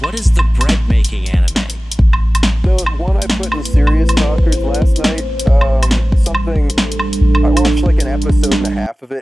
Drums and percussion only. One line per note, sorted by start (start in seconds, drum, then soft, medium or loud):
0.04 low woodblock medium
0.17 closed hi-hat medium
0.39 low woodblock medium
0.61 closed hi-hat medium
0.61 low woodblock soft
0.69 snare loud
0.90 kick loud
1.04 closed hi-hat medium
1.26 closed hi-hat soft
1.34 kick loud
1.48 closed hi-hat medium
1.56 snare loud
1.70 closed hi-hat soft
1.92 closed hi-hat medium
1.99 kick loud
2.13 low woodblock medium
2.35 closed hi-hat medium
2.35 low woodblock medium
2.43 snare loud
2.64 kick loud
2.78 closed hi-hat medium
2.86 low woodblock medium
3.08 kick medium
3.22 closed hi-hat medium
3.30 snare loud
3.43 closed hi-hat soft
3.52 low woodblock medium
3.65 closed hi-hat medium
3.87 low woodblock medium
4.09 closed hi-hat medium
4.09 low woodblock soft
4.17 snare loud
4.38 kick loud
4.52 closed hi-hat medium
4.74 closed hi-hat soft
4.82 kick loud
4.96 closed hi-hat medium
5.04 snare loud
5.18 closed hi-hat soft
5.39 closed hi-hat medium
5.47 kick loud
5.61 low woodblock medium
5.83 closed hi-hat medium
5.83 low woodblock soft
5.91 snare loud
6.12 kick loud
6.26 closed hi-hat soft
6.35 low woodblock medium
6.56 kick medium
6.70 closed hi-hat medium
6.78 snare loud
6.92 closed hi-hat soft
7.00 low woodblock medium
7.13 closed hi-hat medium
7.35 low woodblock medium
7.57 closed hi-hat medium
7.57 low woodblock medium
7.65 snare loud
7.86 kick loud
8.00 closed hi-hat medium
8.22 closed hi-hat soft
8.29 kick loud
8.44 closed hi-hat medium
8.52 snare loud
8.65 closed hi-hat soft